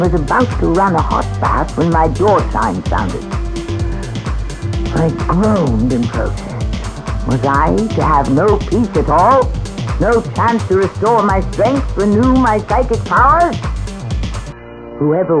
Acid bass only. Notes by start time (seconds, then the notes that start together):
0.04 G2
0.17 G2
0.28 D3
0.40 G2
0.64 A2
0.75 G3
0.87 G2
0.98 G2
1.11 D3
1.22 G2
1.45 A2
1.57 G3
1.68 G2
1.81 G2
1.92 D3
2.04 G2
2.28 A2
2.39 G3
2.51 G2
2.62 G2
2.75 D3
2.86 G2
3.09 A2
3.21 G3
3.33 G2
3.45 G2
3.56 D3
3.68 G2
3.79 G2
3.92 G3
4.03 A2
4.26 G2
4.39 G2
4.50 D3
4.62 G2
4.73 G3
4.86 A2
5.09 G2
5.20 G2
5.32 D3
5.43 G2
5.56 G3
5.67 A2
5.90 G2
6.03 G2
6.14 D3
6.26 G2
6.37 G3
6.50 A2
6.73 G2
6.84 G2
6.96 D3
7.07 G2
7.20 G3
7.31 A2
7.54 G2
7.67 G2
7.78 D3
7.90 G2
8.01 G3
8.14 A2
8.37 G2
8.48 G2
8.60 D3
8.71 G2
8.84 G3
8.95 A2
9.18 G2
9.31 G2
9.42 D3
9.54 G2
9.65 G3
9.78 A2
10.01 G2
10.12 G2
10.25 D3
10.36 G2
10.48 G3
10.59 G2
10.72 G2
10.82 G2
10.95 G2
11.06 D3
11.18 A#3
11.29 G2
11.42 G3
11.53 A2
11.76 G2
11.89 G2
12.00 D3
12.12 G2
12.23 G3
12.36 A2
12.59 G2
12.70 G2
12.82 D3
12.93 G2
13.06 G3
13.17 A2
13.40 G2
13.53 G2
13.64 D3
13.76 G2
13.87 G3
14.00 A2
14.23 G2
14.34 G2
14.46 D3